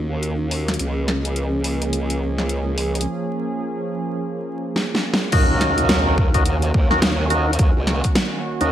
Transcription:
Already playing: D#2 D#3 A#3 C#4 F#4
0.23 closed hi-hat
0.51 open hi-hat
0.68 snare, closed hi-hat
0.74 closed hi-hat
0.79 C#2 F3 A#3 C#4 G#4, closed hi-hat
1.08 snare, closed hi-hat
1.25 closed hi-hat
1.36 closed hi-hat
1.64 open hi-hat
1.82 closed hi-hat
1.93 closed hi-hat
2.10 closed hi-hat
2.38 snare
2.49 closed hi-hat
2.78 open hi-hat
2.95 closed hi-hat
3.01 closed hi-hat
4.76 snare
4.95 snare
5.14 snare
5.32 D#2 D#3 A#3 C#4 D#4 F#4 A#4, kick, closed hi-hat, crash, impact
5.50 D#2
5.61 snare, closed hi-hat
5.78 closed hi-hat
5.89 D#2, snare, closed hi-hat
6.18 kick
6.34 C#4 D#4 F#4 A#4, kick, closed hi-hat
6.45 closed hi-hat
6.62 closed hi-hat
6.74 D#2, kick
6.91 C#4 D#4 F#4 A#4, snare
7.02 snare, closed hi-hat
7.30 C#4 D#4 F#4 A#4, closed hi-hat
7.53 closed hi-hat
7.59 D#2, kick, closed hi-hat
7.77 C#2
7.87 snare, closed hi-hat
8.04 kick, closed hi-hat
8.15 snare, closed hi-hat
8.61 D#2 C#4 D#4 F#4 A#4, closed hi-hat

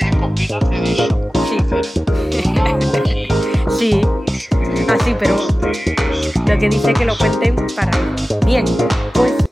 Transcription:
0.01 G#1, closed hi-hat, tambourine
0.12 G#3 C4 D#4 G4 A#4, kick, closed hi-hat
0.25 tambourine
0.37 open hi-hat
0.49 G#2, closed hi-hat, tambourine
0.60 A#1 G#3 C4 C#4 F4 A#4, kick, closed hi-hat, tambourine
0.74 tambourine
0.86 open hi-hat
0.98 A#2 G#3 C4 C#4 F4 A#4, closed hi-hat, tambourine
1.10 G#2, kick, closed hi-hat
1.22 tambourine
1.34 A#1 G#3 C#4 D#4 F4 A#4, open hi-hat
1.47 closed hi-hat, tambourine
1.59 muted slap bass stroke, kick, closed hi-hat
1.71 D#2 G#3 C#4 D#4 F4 A#4, tambourine
1.83 open hi-hat
1.96 D#2, closed hi-hat, tambourine
2.07 D#2 G#3 C#4 D#4 F4 A#4, kick, closed hi-hat
2.20 tambourine
2.32 open hi-hat
2.44 A#1, closed hi-hat, tambourine
2.56 C#2 G#3 C#4 D#4 F4 C5, kick, closed hi-hat
2.69 tambourine
2.81 open hi-hat
2.93 C#3 G#3 C#4 D#4 F4 C5, closed hi-hat, tambourine
3.05 G#2, kick, closed hi-hat
3.18 tambourine
3.29 G#1 G#3 C4 D#4 G4 A#4, open hi-hat
3.43 closed hi-hat, tambourine
3.54 kick, closed hi-hat, tambourine
3.66 C2 G#3 C4 D#4 G4 A#4, tambourine
3.79 open hi-hat
3.91 G#1, closed hi-hat, tambourine
4.02 G#3 C4 D#4 G4 A#4, kick, closed hi-hat
4.16 tambourine
4.27 C2, open hi-hat
4.40 closed hi-hat, tambourine
4.51 A#1 G#3 C4 C#4 F4 A#4, kick, closed hi-hat, shaker
4.65 tambourine, shaker
4.76 open hi-hat, shaker
4.88 A#2 G#3 C4 C#4 F4 A#4, closed hi-hat, tambourine, shaker
5.00 G#2, kick, clap, closed hi-hat, shaker
5.14 tambourine
5.25 A#1 G#3 C#4 D#4 F4 A#4, open hi-hat, shaker
5.38 closed hi-hat, tambourine, shaker
5.49 muted slap bass stroke, kick, closed hi-hat, shaker
5.62 D#2 G#3 C#4 D#4 F4 A#4, tambourine, shaker
5.74 open hi-hat, shaker
5.86 D#2, closed hi-hat, tambourine, shaker
5.98 D#2 G#3 C#4 D#4 F4 A#4, kick, clap, closed hi-hat, shaker
6.23 open hi-hat, shaker
6.35 A#1, closed hi-hat, tambourine, shaker
6.47 C#2 G#3 C#4 D#4 F4 C5, kick, closed hi-hat, shaker
6.60 tambourine, shaker
6.72 open hi-hat, shaker
6.84 C#3 G#3 C#4 D#4 F4 C5, closed hi-hat, tambourine, shaker
6.96 G#2, kick, clap, closed hi-hat, shaker
7.20 G#1 G#3 C4 D#4 G4 A#4, open hi-hat, shaker
7.32 closed hi-hat, tambourine, shaker
7.44 kick, closed hi-hat, shaker
7.56 C2 G#3 C4 D#4 G4 A#4, tambourine, shaker
7.69 open hi-hat, shaker
7.81 G#1, closed hi-hat, tambourine, shaker
7.93 G#1 G#3 C4 D#4 G4 A#4, kick, clap, closed hi-hat, shaker
8.06 tambourine
8.18 open hi-hat, shaker
8.30 G#2, closed hi-hat, tambourine, shaker
8.42 A#1 G#3 C4 C#4 F4 A#4, kick, closed hi-hat, shaker
8.54 tambourine, shaker
8.66 open hi-hat, shaker
8.79 A#2 G#3 C4 C#4 F4 A#4, closed hi-hat, tambourine, shaker
8.91 G#2, kick, clap, closed hi-hat, shaker
9.03 tambourine
9.14 A#1 G#3 C#4 D#4 F4 A#4, open hi-hat, shaker
9.28 closed hi-hat, tambourine, shaker
9.39 muted slap bass stroke, kick, closed hi-hat, shaker

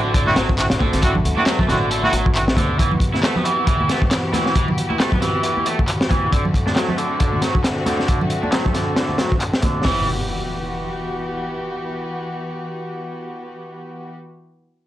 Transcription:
Already playing: A1 D3 A3 C4 F#4
0.14 D3, kick, closed hi-hat
0.27 C4 E4 F#4, high conga
0.36 A1 F#3, snare, closed hi-hat
0.49 kick
0.58 C4 E4 F#4, snare, clap, closed hi-hat
0.70 A1, snare, closed hi-hat
0.81 A1 D3, kick, high conga
0.93 A1, snare, closed hi-hat
1.02 D3 B3 C4 E4 F#4, kick, closed hi-hat
1.15 low conga
1.25 D2, closed hi-hat
1.37 C4 D4 E4 F#4, high conga
1.46 F#3, snare, clap, closed hi-hat
1.59 A3, kick, low conga
1.68 A1 D3 C4 E4 F#4, snare, closed hi-hat
1.91 D3, closed hi-hat
2.04 C4 E4 F#4, high conga
2.13 A1 F#3, closed hi-hat
2.26 kick
2.35 C4 E4 F#4, clap, closed hi-hat
2.48 snare
2.57 D2 D3, kick, closed hi-hat, high conga
2.79 E3 G4, kick, closed hi-hat
2.91 low conga
3.00 kick, closed hi-hat
3.14 E4, snare, high conga
3.23 A3, snare, clap, closed hi-hat
3.36 B3, low conga
3.45 E3, closed hi-hat
3.67 E3, kick, closed hi-hat
3.80 high conga
3.89 A3, snare, closed hi-hat
4.02 kick
4.11 snare, clap, closed hi-hat
4.33 E3, snare, closed hi-hat, high conga
4.46 snare
4.56 E3, kick, closed hi-hat
4.68 low conga
4.78 closed hi-hat
4.90 E4, high conga
5.00 A3, snare, clap, closed hi-hat
5.12 B3, kick, low conga
5.22 E3, snare, closed hi-hat
5.43 E3, closed hi-hat
5.57 high conga
5.66 A3, closed hi-hat
5.79 kick
5.88 clap, closed hi-hat
6.01 snare
6.10 E3, kick, closed hi-hat, high conga
6.32 D3 A3 C4 F#4, kick, closed hi-hat
6.45 low conga
6.54 kick, closed hi-hat
6.67 D4, snare, high conga
6.76 F#3, snare, clap, closed hi-hat
6.89 A3, low conga
6.98 D3, closed hi-hat
7.20 D3, kick, closed hi-hat
7.33 high conga
7.42 F#3, snare, closed hi-hat
7.55 kick
7.64 snare, clap, closed hi-hat
7.86 D3, snare, closed hi-hat, high conga
8.00 snare
8.08 D3, kick, closed hi-hat
8.21 low conga
8.30 closed hi-hat
8.43 D4, high conga
8.52 F#3, snare, clap, closed hi-hat
8.65 A3, kick, low conga
8.74 D3, snare, closed hi-hat
8.96 D3, snare, closed hi-hat
9.09 high conga
9.18 F#3, snare, closed hi-hat
9.32 kick
9.40 clap, closed hi-hat
9.54 snare
9.62 D3, kick, closed hi-hat, high conga
9.85 E3 B3 F#4 G4, kick, snare, open hi-hat, impact

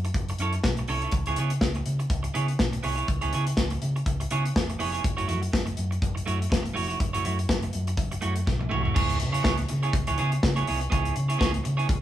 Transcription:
0.05 muted clean electric guitar stroke, closed hi-hat
0.14 F#1, kick, closed hi-hat
0.28 muted clean electric guitar stroke, closed hi-hat
0.38 F#2 C#4 E4 A4 C#5, closed hi-hat
0.53 muted clean electric guitar stroke, closed hi-hat
0.64 B1, muted clean electric guitar stroke, kick, snare
0.77 muted clean electric guitar stroke, closed hi-hat
0.88 C2 C#4 E4 A4 C#5, open hi-hat
1.02 C#4 E4 A4 C#5, closed hi-hat
1.12 C#2, muted clean electric guitar stroke, kick, closed hi-hat
1.26 C#2 B3 E4 G#4 C#5, closed hi-hat
1.36 C#3 B3 E4 G#4 C#5, closed hi-hat
1.50 muted clean electric guitar stroke, closed hi-hat
1.61 C#2, muted clean electric guitar stroke, kick, snare
1.75 muted clean electric guitar stroke, closed hi-hat
1.86 C#3, closed hi-hat
1.99 muted clean electric guitar stroke, closed hi-hat
2.10 C#2, kick, closed hi-hat
2.23 muted clean electric guitar stroke, closed hi-hat
2.34 C#3 B3 E4 G#4 C#5, closed hi-hat
2.48 muted clean electric guitar stroke, closed hi-hat
2.59 B1, muted clean electric guitar stroke, kick, snare
2.73 muted clean electric guitar stroke, closed hi-hat
2.83 C2 B3 E4 G#4 C#5, open hi-hat
2.96 B3 E4 G#4 C#5, closed hi-hat
3.08 C#2, muted clean electric guitar stroke, kick, closed hi-hat
3.21 C#2 B3 E4 G#4 C#5, closed hi-hat
3.33 C#3 B3 E4 G#4 C#5, closed hi-hat
3.46 muted clean electric guitar stroke, closed hi-hat
3.57 C#2, muted clean electric guitar stroke, kick, snare
3.70 muted clean electric guitar stroke, closed hi-hat
3.82 C#3, closed hi-hat
3.96 muted clean electric guitar stroke, closed hi-hat
4.06 C#2, kick, closed hi-hat
4.20 muted clean electric guitar stroke, closed hi-hat
4.31 C#3 B3 E4 G#4 C#5, closed hi-hat
4.45 muted clean electric guitar stroke, closed hi-hat
4.56 E1, muted clean electric guitar stroke, kick, snare
4.70 muted clean electric guitar stroke, closed hi-hat
4.79 F1 B3 E4 G#4 C#5, open hi-hat
4.92 B3 E4 G#4 C#5, closed hi-hat
5.04 F#1, muted clean electric guitar stroke, kick, closed hi-hat
5.17 F#1 A3 E4 F#4 C#5, closed hi-hat
5.27 F#2 A3 E4 F#4 C#5, closed hi-hat
5.42 muted clean electric guitar stroke, closed hi-hat
5.53 F#1, muted clean electric guitar stroke, kick, snare
5.66 muted clean electric guitar stroke, closed hi-hat
5.77 F#2, closed hi-hat
5.91 muted clean electric guitar stroke, closed hi-hat
6.02 F#1, kick, closed hi-hat
6.15 muted clean electric guitar stroke, closed hi-hat
6.26 F#2 A3 E4 F#4 C#5, closed hi-hat
6.40 muted clean electric guitar stroke, closed hi-hat
6.50 E1, muted clean electric guitar stroke, kick, snare
6.63 muted clean electric guitar stroke, closed hi-hat
6.74 F1 A3 E4 F#4 C#5, open hi-hat
6.88 A3 E4 F#4 C#5, closed hi-hat
6.99 F#1, muted clean electric guitar stroke, kick, closed hi-hat
7.13 F#1 A3 E4 F#4 C#5, closed hi-hat
7.24 F#2 A3 E4 F#4 C#5, closed hi-hat
7.39 muted clean electric guitar stroke, closed hi-hat
7.49 F#1, muted clean electric guitar stroke, kick, snare
7.62 muted clean electric guitar stroke, closed hi-hat
7.73 F#2, closed hi-hat
7.87 muted clean electric guitar stroke, closed hi-hat
7.97 F#1, kick, closed hi-hat
8.11 muted clean electric guitar stroke, closed hi-hat
8.21 F#2 A3 E4 F#4 C#5, closed hi-hat
8.35 muted clean electric guitar stroke, closed hi-hat
8.47 B1, muted clean electric guitar stroke, kick, snare
8.59 muted clean electric guitar stroke, high tom
8.69 C2 A3 E4 F#4 C#5, mid tom
8.83 A3 E4 F#4 C#5, floor tom
8.94 C#2 B3 E4 G#4 C#5, kick, crash
9.10 closed hi-hat
9.18 muted clean electric guitar stroke, closed hi-hat
9.23 C#3
9.32 B3 E4 G#4 C#5, closed hi-hat
9.43 C#2 B3 E4 G#4 C#5, kick, snare
9.58 muted clean electric guitar stroke, closed hi-hat
9.69 C#3, muted clean electric guitar stroke, closed hi-hat
9.83 B3 E4 G#4 C#5, closed hi-hat
9.93 C#2, muted clean electric guitar stroke, kick, closed hi-hat
10.07 C#2 B3 E4 G#4 C#5, closed hi-hat
10.18 C#3 B3 E4 G#4 C#5, closed hi-hat
10.32 muted clean electric guitar stroke, closed hi-hat
10.43 C#3, muted clean electric guitar stroke, kick, snare
10.56 B3 E4 G#4 C#5, closed hi-hat
10.67 C2 B3 E4 G#4 C#5, open hi-hat
10.81 muted clean electric guitar stroke, closed hi-hat
10.90 C#2 B3 E4 G#4 C#5, kick, closed hi-hat
11.05 closed hi-hat
11.16 C#3, muted clean electric guitar stroke, closed hi-hat
11.29 B3 E4 G#4 C#5, closed hi-hat
11.38 C#2 B3 E4 G#4 C#5, kick, snare
11.53 muted clean electric guitar stroke, closed hi-hat
11.64 C#3, muted clean electric guitar stroke, closed hi-hat
11.77 B3 E4 G#4 C#5, closed hi-hat
11.88 C#2, muted clean electric guitar stroke, kick, closed hi-hat

